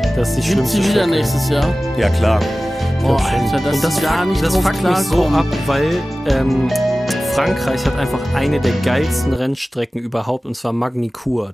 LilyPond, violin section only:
\new Staff \with { instrumentName = "Violin section" } { \time 4/4 \key a \minor \tempo 4 = 77 <a' a''>2. <g' g''>4 | <b' b''>2 <a' a''>2 | <gis' gis''>2. <fis' fis''>4 | }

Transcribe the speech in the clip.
Das ist die Gibt's schlimmste sie wieder Strecke. nächstes Jahr? Ja, klar. Oh, Alter, dass und das da nicht das drauf fuckt mich so ab, weil ähm, Frankreich hat einfach eine der geilsten Rennstrecken überhaupt und zwar Magny-Cours.